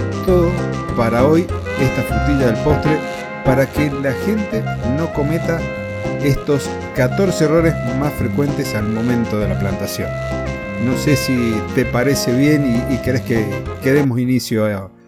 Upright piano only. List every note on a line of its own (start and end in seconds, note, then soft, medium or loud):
0.00 0.18 C4 medium
0.00 0.18 E4 medium
0.00 0.18 G4 medium
0.57 0.78 C4 medium
0.57 0.79 E4 medium
0.57 0.79 G4 medium
1.18 1.39 C4 medium
1.18 1.40 E4 medium
1.18 1.40 G4 medium
1.79 2.00 C4 medium
1.79 2.00 F4 medium
1.79 2.00 G#4 medium
2.39 2.61 C4 medium
2.39 2.61 F4 medium
2.39 2.61 G4 medium
2.69 2.79 C4 loud
2.69 2.79 F4 loud
2.69 2.79 G#4 medium
2.85 2.95 C4 medium
2.85 2.95 F4 medium
2.85 2.95 G#4 loud
3.45 3.55 C4 loud
3.45 3.55 F4 loud
3.45 3.55 G#4 loud
3.75 3.85 C4 medium
3.75 3.86 F4 medium
3.75 3.86 G#4 medium
4.21 4.43 C4 medium
4.21 4.43 F4 medium
4.21 4.43 G#4 medium
4.82 5.04 C4 medium
4.82 5.04 F4 medium
4.82 5.04 G#4 medium
5.42 5.64 C4 medium
5.42 5.65 E4 medium
5.42 5.65 G4 medium
6.03 6.25 C4 medium
6.03 6.26 E4 medium
6.03 6.26 G4 medium
6.64 6.86 C4 medium
6.64 6.86 F4 medium
6.64 6.87 G#4 medium
7.26 7.48 C4 medium
7.26 7.48 F4 medium
7.26 7.48 G#4 medium
7.87 8.09 C4 medium
7.87 8.09 E4 medium
7.87 8.09 G4 medium
8.47 8.69 C4 medium
8.47 8.69 E4 medium
8.47 8.70 G4 medium
9.08 9.30 C4 medium
9.08 9.30 F4 medium
9.08 9.31 G#4 medium
9.69 9.91 C4 medium
9.69 9.91 F4 medium
9.69 9.92 G#4 medium
10.31 10.52 C4 medium
10.31 10.53 E4 medium
10.31 10.53 G4 medium
10.91 11.13 C4 medium
10.91 11.13 E4 medium
10.91 11.13 A#4 medium
11.52 11.74 C4 medium
11.52 11.74 F4 medium
11.52 11.74 G#4 medium
12.14 12.35 C4 medium
12.14 12.35 F4 medium
12.14 12.35 G#4 medium
12.74 12.96 C4 medium
12.74 12.96 E4 medium
12.74 12.96 G4 medium
13.35 13.56 C4 medium
13.35 13.57 E4 medium
13.35 13.57 G4 medium
13.96 14.04 C4 medium
13.96 14.04 F4 medium
13.96 14.04 G#4 medium